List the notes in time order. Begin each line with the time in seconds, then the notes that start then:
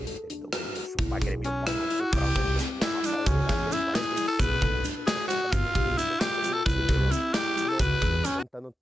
0.07 A4, closed hi-hat
0.30 D4, closed hi-hat
0.53 F#4, cross-stick, closed hi-hat
0.75 F#4, closed hi-hat
0.98 B1 E4, kick, closed hi-hat
1.21 G#4, kick, closed hi-hat
1.44 C#4, closed hi-hat
1.66 E4, cross-stick, closed hi-hat
1.90 E4, closed hi-hat
2.00 F#4
2.12 C2 E4 G4, kick, crash, shaker
2.35 C2 G4, kick, ride, shaker
2.59 C4, snare, ride, shaker
2.81 E4, snare, ride
3.04 D4 E4, ride, shaker
3.26 C#2 C#4 F#4, kick, ride, shaker
3.49 E2 G#4, kick, snare, ride, shaker
3.71 C#4 E4, ride, shaker
3.94 E4 G#4, snare, ride
4.17 E4, ride, shaker
4.27 A4
4.39 B1 G#4 B4, kick, ride, shaker
4.61 B1 A4, kick, ride, shaker
4.84 D4, ride, shaker
5.06 F#4 G#4, snare, ride
5.28 F#4, ride, shaker
5.51 G1 F4, kick, ride, shaker
5.75 B1 G4, kick, ride
5.98 D4 E4, ride, shaker
6.20 F4 G4, snare, ride, shaker
6.44 F4, ride, shaker
6.53 A4
6.65 C2 B4, kick, ride, shaker
6.89 C2 G4, kick, snare, ride, shaker
7.11 C4 E4, ride, shaker
7.34 E4 G4, snare, ride
7.57 E4, ride, shaker
7.69 A4
7.79 C#2 F#4 B4, kick, ride, shaker
8.02 E2 G#4, kick, ride, shaker
8.24 C#4, ride, shaker
8.39 F#4